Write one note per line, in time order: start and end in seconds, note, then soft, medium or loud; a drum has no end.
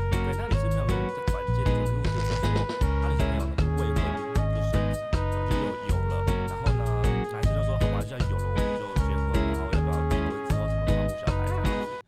0.00 0.43 F#1 loud
0.00 0.54 A#4 loud
0.12 0.30 F#3 medium
0.12 0.30 A#3 medium
0.12 0.27 C#4 medium
0.12 0.30 C#4 medium
0.12 0.30 F#4 medium
0.12 0.28 F#4 medium
0.12 0.28 A#4 loud
0.12 kick medium
0.12 closed hi-hat medium
0.12 cabasa medium
0.33 closed hi-hat soft
0.33 cabasa medium
0.51 1.03 G#1 loud
0.51 0.91 C#5 loud
0.51 kick loud
0.51 cross-stick loud
0.51 closed hi-hat medium
0.71 closed hi-hat medium
0.71 cabasa medium
0.88 1.07 F#3 medium
0.88 1.07 A#3 medium
0.88 1.04 C#4 medium
0.88 1.07 C#4 medium
0.88 1.04 F#4 medium
0.88 1.08 F#4 medium
0.88 1.05 A#4 loud
0.88 2.02 B4 loud
0.88 kick medium
0.88 closed hi-hat medium
0.88 cabasa medium
1.08 1.17 F#4 soft
1.08 1.17 A#4 soft
1.08 closed hi-hat medium
1.27 kick loud
1.27 closed hi-hat medium
1.27 cabasa medium
1.47 1.65 A#1 medium
1.47 closed hi-hat soft
1.65 2.01 A#1 medium
1.65 1.84 G#3 medium
1.65 1.84 B3 loud
1.65 1.81 D#4 loud
1.65 1.84 D#4 loud
1.65 1.84 G#4 medium
1.65 1.82 G#4 medium
1.65 1.82 B4 loud
1.65 kick medium
1.65 closed hi-hat medium
1.65 cabasa soft
1.86 cabasa medium
2.04 2.40 G#1 medium
2.04 2.84 B4 loud
2.04 kick loud
2.04 snare medium
2.04 long guiro medium
2.18 snare medium
2.24 cabasa medium
2.30 snare medium
2.42 2.61 G#1 loud
2.42 2.61 G#3 medium
2.42 2.61 B3 medium
2.42 2.58 D#4 medium
2.42 2.61 D#4 loud
2.42 2.58 G#4 medium
2.42 2.61 G#4 loud
2.42 2.59 B4 loud
2.42 snare medium
2.42 cabasa medium
2.56 snare loud
2.69 snare loud
2.81 3.50 C#2 loud
2.81 3.12 C#4 loud
2.81 3.32 A#4 loud
2.81 kick loud
2.81 crash medium
2.81 cabasa medium
3.02 closed hi-hat medium
3.18 3.37 G#3 medium
3.18 3.38 C#4 loud
3.18 3.35 E4 loud
3.18 3.51 E4 loud
3.18 3.38 E4 medium
3.18 3.35 G#4 medium
3.18 3.38 G#4 medium
3.18 3.35 C#5 loud
3.18 kick loud
3.18 closed hi-hat medium
3.18 cabasa medium
3.39 cross-stick medium
3.39 closed hi-hat soft
3.39 cabasa medium
3.58 4.11 D#2 medium
3.58 4.70 C#4 loud
3.58 4.40 G#4 loud
3.58 kick loud
3.58 cross-stick loud
3.58 closed hi-hat medium
3.78 closed hi-hat medium
3.78 cabasa medium
3.96 4.15 G#3 medium
3.96 4.15 C#4 medium
3.96 4.12 E4 medium
3.96 4.15 E4 medium
3.96 4.12 G#4 medium
3.96 4.15 G#4 medium
3.96 4.12 C#5 medium
3.96 kick loud
3.96 closed hi-hat medium
3.96 cabasa medium
4.16 4.24 G#4 soft
4.16 4.24 C#5 soft
4.16 muted clean electric guitar stroke soft
4.16 closed hi-hat medium
4.35 4.70 G#1 loud
4.35 5.16 D#5 loud
4.35 kick loud
4.35 closed hi-hat medium
4.35 cabasa medium
4.55 closed hi-hat soft
4.73 4.92 G#1 medium
4.73 4.92 G#3 medium
4.73 4.92 B3 medium
4.73 4.89 D#4 loud
4.73 4.92 D#4 medium
4.73 4.89 G#4 medium
4.73 4.92 G#4 medium
4.73 4.89 B4 loud
4.73 kick loud
4.73 closed hi-hat medium
4.73 cabasa medium
4.94 cabasa medium
5.13 5.47 F#1 medium
5.13 5.67 D#4 loud
5.13 5.90 B4 loud
5.13 kick loud
5.13 cross-stick loud
5.13 closed hi-hat loud
5.31 5.39 G#4 soft
5.31 5.39 B4 soft
5.31 cabasa medium
5.50 5.68 G#3 medium
5.50 5.69 B3 loud
5.50 5.65 D#4 medium
5.50 5.69 D#4 loud
5.50 5.66 G#4 medium
5.50 5.69 G#4 loud
5.50 5.66 B4 medium
5.50 kick loud
5.50 open hi-hat medium
5.50 cabasa medium
5.89 6.58 F#1 medium
5.89 6.69 A#4 loud
5.89 kick loud
5.89 closed hi-hat medium
5.89 cabasa medium
6.10 closed hi-hat medium
6.27 6.45 F#3 medium
6.27 6.45 A#3 medium
6.27 6.42 C#4 loud
6.27 6.45 C#4 medium
6.27 6.43 F#4 medium
6.27 6.45 F#4 medium
6.27 6.43 A#4 loud
6.27 kick loud
6.27 closed hi-hat medium
6.27 cabasa medium
6.48 closed hi-hat soft
6.48 cabasa medium
6.66 7.18 A#1 medium
6.66 7.44 G#4 loud
6.66 kick loud
6.66 cross-stick loud
6.66 closed hi-hat medium
6.86 closed hi-hat medium
6.86 cabasa medium
7.03 7.22 F#3 medium
7.03 7.22 A#3 medium
7.03 7.19 C#4 medium
7.03 7.22 C#4 medium
7.03 7.19 F#4 medium
7.03 7.22 F#4 medium
7.03 7.19 A#4 loud
7.03 kick medium
7.03 closed hi-hat medium
7.03 cabasa medium
7.24 closed hi-hat medium
7.43 7.78 G#1 loud
7.43 7.91 D#5 loud
7.43 kick loud
7.43 closed hi-hat medium
7.43 cabasa medium
7.63 closed hi-hat soft
7.80 7.99 G#1 medium
7.80 7.98 G#3 medium
7.80 7.99 B3 loud
7.80 7.96 D#4 loud
7.80 7.99 D#4 loud
7.80 7.96 G#4 loud
7.80 7.99 G#4 loud
7.80 7.97 B4 loud
7.80 kick loud
7.80 closed hi-hat medium
7.80 cabasa medium
8.01 cabasa medium
8.20 8.55 F#1 medium
8.20 9.01 B4 loud
8.20 kick loud
8.20 cross-stick loud
8.20 closed hi-hat medium
8.39 cabasa medium
8.56 8.75 G#3 medium
8.56 8.75 B3 medium
8.56 8.72 D#4 medium
8.56 8.75 D#4 loud
8.56 8.73 G#4 medium
8.56 8.75 G#4 medium
8.56 8.73 B4 medium
8.56 kick loud
8.56 open hi-hat medium
8.56 cabasa medium
8.96 9.65 C#2 loud
8.96 9.27 C#4 loud
8.96 9.76 A#4 medium
8.96 kick loud
8.96 closed hi-hat loud
8.96 cabasa medium
9.18 closed hi-hat medium
9.33 9.52 G#3 medium
9.33 9.52 C#4 loud
9.33 9.49 E4 medium
9.33 9.65 E4 loud
9.33 9.53 E4 medium
9.33 9.49 G#4 medium
9.33 9.53 G#4 medium
9.33 9.50 C#5 loud
9.33 kick loud
9.33 closed hi-hat medium
9.33 cabasa medium
9.54 closed hi-hat soft
9.54 cabasa medium
9.71 10.25 D#2 loud
9.71 10.84 C#4 loud
9.71 10.54 G#4 loud
9.71 kick loud
9.71 cross-stick loud
9.71 closed hi-hat medium
9.93 closed hi-hat medium
9.93 cabasa medium
10.10 10.29 G#3 medium
10.10 10.29 C#4 medium
10.10 10.26 E4 medium
10.10 10.29 E4 medium
10.10 10.26 G#4 medium
10.10 10.29 G#4 loud
10.10 10.27 C#5 loud
10.10 kick medium
10.10 closed hi-hat medium
10.10 cabasa medium
10.30 10.39 G#4 soft
10.30 10.39 C#5 soft
10.30 muted clean electric guitar stroke medium
10.30 closed hi-hat medium
10.49 10.85 G#1 loud
10.49 11.31 D#5 loud
10.49 kick loud
10.49 closed hi-hat medium
10.49 cabasa medium
10.70 closed hi-hat medium
10.87 11.06 G#1 medium
10.87 11.05 G#3 medium
10.87 11.05 B3 medium
10.87 11.06 D#4 medium
10.87 11.03 D#4 loud
10.87 11.06 G#4 medium
10.87 11.03 G#4 medium
10.87 11.04 B4 loud
10.87 kick medium
10.87 closed hi-hat medium
10.87 cabasa medium
11.09 cabasa medium
11.27 11.62 F#1 medium
11.27 11.82 D#4 loud
11.27 12.01 B4 medium
11.27 kick loud
11.27 cross-stick loud
11.27 closed hi-hat loud
11.47 11.54 G#4 soft
11.47 11.54 B4 soft
11.47 cabasa medium
11.64 11.82 G#3 medium
11.64 11.82 B3 medium
11.64 11.83 D#4 loud
11.64 11.80 D#4 medium
11.64 11.83 G#4 loud
11.64 11.81 G#4 medium
11.64 11.81 B4 medium
11.64 kick loud
11.64 open hi-hat medium
11.64 cabasa medium